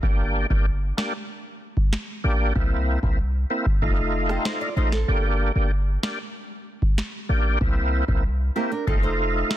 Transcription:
0.03 808-style bass G1, tonewheel organ A#3 D4 G4, kick
0.50 808-style bass G1, tonewheel organ A#3 D4 G4, kick
0.97 tonewheel organ A#3 D4 G4, finger snap, snare
1.77 kick
1.93 finger snap, snare
2.24 808-style bass A1, tonewheel organ A#3 D4 G4
2.55 808-style bass C2, tonewheel organ A#3 C4 E4, kick
3.03 808-style bass C2, tonewheel organ A#3 C4 E4, kick
3.50 tonewheel organ A#3 C4 E4
3.66 kick
3.82 808-style bass F1, tonewheel organ A3 D#4 F4, kick
4.29 nylon-string guitar C4 A4, cross-stick
4.45 nylon-string guitar D#4 C5, finger snap, snare
4.61 nylon-string guitar F4 D5
4.77 808-style bass A1, tonewheel organ A3 D#4 F4, nylon-string guitar D#4 C5
4.92 nylon-string guitar C4 A4, snare
5.08 808-style bass G1, tonewheel organ A#3 D4 G4
5.56 808-style bass G1, tonewheel organ A#3 D4 G4
6.03 tonewheel organ A#3 D4 G4, finger snap, snare
6.82 kick
6.98 finger snap, snare
7.29 808-style bass A1, tonewheel organ A#3 D4 G4
7.61 808-style bass C2, tonewheel organ A#3 C4 E4, kick
8.08 808-style bass C2, tonewheel organ A#3 C4 E4, kick
8.56 tonewheel organ A#3 C4 E4, nylon-string guitar A#3 G4
8.72 nylon-string guitar D4 A#4
8.87 808-style bass F1, tonewheel organ A3 D#4 F4, nylon-string guitar C4 A4, kick
9.03 nylon-string guitar D#4 C5
9.51 finger snap, snare

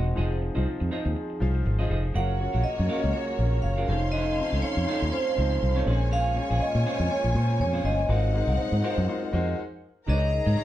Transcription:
Already playing: fingered electric bass E1, french horn section G#3 C4 F#4, grand piano G#3 D#4 F#4 A#4 C5 D#5 F#5
0.07 muted clean electric guitar stroke
0.15 fingered electric bass F1, grand piano F3 F4 G#4 C5 D#5, french horn section F3 D#4 G#4, clean electric guitar D#4 G#4 C5 D#5
0.41 muted clean electric guitar stroke
0.55 fingered electric bass C2, grand piano F3 F4 G#4 C5 D#5, clean electric guitar D#4 G#4 C5 D#5
0.67 muted fingered electric bass stroke
0.80 fingered electric bass F2, muted clean electric guitar stroke
0.91 grand piano F3 F4 G#4 C5 D#5, clean electric guitar D#4 G#4 C5 D#5
1.05 fingered electric bass D#2, muted clean electric guitar stroke
1.16 muted clean electric guitar stroke
1.30 muted clean electric guitar stroke
1.40 fingered electric bass C2, grand piano F3 F4 G#4 C5 F5
1.55 muted clean electric guitar stroke
1.65 fingered electric bass G#1, muted clean electric guitar stroke
1.79 grand piano F3 F4 G#4 C5 D#5, clean electric guitar D#4 G#4 C5 D#5
1.90 fingered electric bass F1, clean electric guitar D#4 G#4 C5 D#5
2.04 muted clean electric guitar stroke
2.14 fingered electric bass F#1, grand piano F#3 C#4 F4 G#4 A#4, french horn section F#3 C#4 A#4, string section A#3 F#4 C#5, clean electric guitar C#4 F#4 A#4 F5, vibraphone F#5
2.39 grand piano F#3 C#4 F4 G#4 C#5, muted clean electric guitar stroke
2.53 fingered electric bass A#1, clean electric guitar C#4 F#4 A#4 F5
2.64 vibraphone D#5, muted fingered electric bass stroke
2.78 fingered electric bass F#2, muted clean electric guitar stroke
2.89 grand piano F#3 C#4 F4 G#4 A#4, clean electric guitar C#4 F#4 A#4 F5
3.03 fingered electric bass C#2, muted clean electric guitar stroke
3.13 grand piano F#3 C#4 F4 G#4 A#4, vibraphone C#5, muted clean electric guitar stroke
3.28 muted clean electric guitar stroke
3.38 fingered electric bass A#1, grand piano F#3 C#4 F4 G#4 A#4
3.52 muted clean electric guitar stroke
3.62 fingered electric bass F#1, vibraphone F5, muted clean electric guitar stroke
3.77 grand piano F#3 C#4 F4 G#4 A#4, clean electric guitar C#4 F#4 A#4 F5
3.88 fingered electric bass F1, grand piano F3 D#4 A4 C5 C#5, french horn section F3 A3 D#4, string section C#4 F5 C6, clean electric guitar D#4 A4 C#5 F5
4.02 muted clean electric guitar stroke
4.12 clean electric guitar D#4 A4 C#5 F5, vibraphone D#5
4.38 grand piano F3 C4 D#4 A4 C5, muted clean electric guitar stroke
4.52 fingered electric bass C#2, clean electric guitar D#4 A4 C#5 F5
4.62 vibraphone C#5, muted fingered electric bass stroke
4.77 fingered electric bass F2, muted clean electric guitar stroke
4.87 grand piano F3 C4 D#4 A4 D#5, clean electric guitar D#4 A4 C#5 F5
5.02 fingered electric bass D#2, muted clean electric guitar stroke
5.12 grand piano F3 C4 D#4 A4 C#5, vibraphone C5, muted clean electric guitar stroke
5.26 muted clean electric guitar stroke
5.37 fingered electric bass C#2, grand piano F3 C4 D#4 A4 C5
5.51 muted clean electric guitar stroke
5.62 fingered electric bass C2, muted clean electric guitar stroke
5.75 grand piano F3 C4 D#4 A4 C#5, clean electric guitar D#4 A4 C#5 F5
5.86 fingered electric bass A#1, grand piano A#2 A#3 C#4 G#4 C5, french horn section G#3 A#3 C#4, clean electric guitar C#4 G#4 C5 F5, string section F4 C#5 G#5
6.01 muted clean electric guitar stroke
6.11 clean electric guitar C#4 G#4 C5 F5, vibraphone F5
6.35 grand piano A#2 A#3 C#4 G#4 D#5, muted clean electric guitar stroke
6.50 fingered electric bass A#1, clean electric guitar C#4 G#4 C5 F5
6.61 vibraphone D#5
6.75 fingered electric bass A#2, muted clean electric guitar stroke
6.85 grand piano A#2 A#3 C#4 G#4 C5, clean electric guitar C#4 G#4 C5 F5
6.99 fingered electric bass F2, muted clean electric guitar stroke
7.10 grand piano A#2 A#3 C#4 G#4 C#5, vibraphone C#5, muted clean electric guitar stroke
7.23 fingered electric bass A#1, muted clean electric guitar stroke
7.34 grand piano A#2 A#3 C#4 G#4 C5, fingered electric bass A#2
7.48 muted clean electric guitar stroke
7.59 fingered electric bass F2, vibraphone C#5, muted clean electric guitar stroke
7.73 grand piano A#2 A#3 C#4 G#4 C5, clean electric guitar C#4 G#4 C5 F5
7.84 fingered electric bass G1, clean electric guitar C#4 G#4 C5 F5, vibraphone D#5
7.99 muted clean electric guitar stroke
8.09 fingered electric bass G#1, french horn section F#3 C4, grand piano G#3 D#4 F4 F#4 A#4 C5, clean electric guitar C4 F#4 A#4 F5, string section D#4 C5 F#5
8.33 grand piano G#3 D#4 F#4 G#4 A#4 C5, muted clean electric guitar stroke
8.47 fingered electric bass C2, clean electric guitar C4 F#4 A#4 F5
8.58 muted fingered electric bass stroke
8.72 fingered electric bass G#2, muted clean electric guitar stroke
8.82 grand piano G#3 D#4 F4 F#4 A#4 C5, clean electric guitar C4 F#4 A#4 F5
8.98 fingered electric bass F#2, muted clean electric guitar stroke
9.08 grand piano G#3 D#4 F4 F#4 A#4 C5, muted clean electric guitar stroke
9.23 muted clean electric guitar stroke
9.33 fingered electric bass F2, grand piano G#3 D#4 F4 F#4 A#4 C5
9.48 muted clean electric guitar stroke
10.06 fingered electric bass C#2, french horn section C#3 C#4 D#4 G#4, horn section D#3 C#4 G#4, grand piano D#4 G#4 C#5, clean electric guitar D#4 G#4 C#5 D#5, string section A#4 A#5, vibraphone D#5
10.33 muted clean electric guitar stroke
10.46 fingered electric bass G#2, clean electric guitar D#4 G#4 C#5 D#5
10.56 grand piano D#4 G#4 C#5, muted fingered electric bass stroke

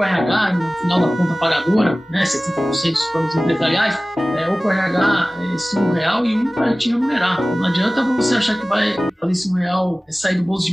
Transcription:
Already playing: melodica B4
0.17 tine electric piano B2 A#3 C#4 D#4 F#4
0.40 tine electric piano D#4 F#4
0.53 melodica B4
0.60 melodica A#4
0.80 tine electric piano D#4 F#4
0.96 tine electric piano B2 A#3 C#4 D#4 F#4, melodica B4
1.77 tine electric piano B2 A#3 C#4 D#4 F#4
2.20 melodica C#5
2.57 tine electric piano C#3 B3 D#4 E4 G#4
2.94 melodica A4
3.00 melodica A#4
3.37 tine electric piano C#3 B3 D#4 E4 G#4, melodica G#4
3.60 tine electric piano C#3 B3 D#4 E4 G#4
4.17 tine electric piano C#3 B3 D#4 E4 G#4, melodica D#5
4.60 melodica C#5
4.97 tine electric piano C#3 B3 D#4 E4 G#4
5.01 melodica B4
5.76 tine electric piano B2 C#4 D#4 F#4 A#4
6.24 melodica C#5
6.34 melodica B4
6.45 melodica A#4
6.53 tine electric piano B2, melodica B4
6.57 tine electric piano C#4 D#4 F#4 A#4
6.81 tine electric piano F#4 A#4
7.01 melodica A#4
7.20 tine electric piano F#4 A#4
7.38 tine electric piano B2 C#4 D#4 F#4 A#4, melodica B4
8.18 tine electric piano B2 C#4 D#4 F#4 A#4
8.60 melodica C#5
8.97 tine electric piano C#3 D#4 E4 G#4 B4, melodica D#5

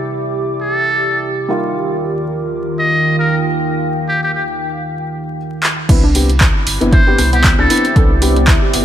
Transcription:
Already playing: analog synth pad C3 E4 G4 B5 D6, felt piano C4 D4 E4, ambient pad G4 E5 D6
0.61 muted trumpet A4
1.48 analog synth pad D#3 F4 A#4, ambient pad D#3, felt piano G3 A#3 D#4 F4
1.87 ambient pad A#4
1.91 ambient pad G5
1.99 ambient pad F5
2.79 muted trumpet D#5
3.19 muted trumpet A#4
4.08 muted trumpet G4
4.23 muted trumpet G4
4.34 muted trumpet G4
5.63 clap
5.89 sub bass C2, felt piano B3 C4 D4 E4, synth pluck B3, ambient pad C4, analog synth pad E4 G4 B5 D6, kick, closed hi-hat, crash
6.04 synth pluck D4
6.12 felt piano B3 C4 D4 G4, ambient pad D5 E5, open hi-hat
6.23 ambient pad G4
6.29 closed hi-hat
6.41 kick, clap, closed hi-hat
6.67 sub bass G1, open hi-hat
6.81 sub bass G1, felt piano B3 C4 D4 E4, synth pluck B3, closed hi-hat
6.93 synth pluck E4, muted trumpet C5, kick, closed hi-hat
7.07 felt piano B3 C4 D4 G4, synth pluck G4
7.18 sub bass C2, synth pluck B3, cross-stick, open hi-hat
7.33 synth pluck B3, muted trumpet G4, closed hi-hat
7.44 kick, clap, closed hi-hat
7.59 sub bass C2, synth pluck D4, muted trumpet A4, cross-stick
7.70 felt piano B3 C4 D4 E4, open hi-hat
7.77 closed hi-hat
7.85 closed hi-hat
7.96 sub bass C2, felt piano B3 C4 D4 A4, kick, closed hi-hat
8.21 felt piano B3 C4 D4 G4, open hi-hat
8.36 synth pluck B3, closed hi-hat
8.48 synth pluck E4, kick, clap, closed hi-hat
8.62 synth pluck G4
8.74 sub bass G1, synth pluck B3, open hi-hat

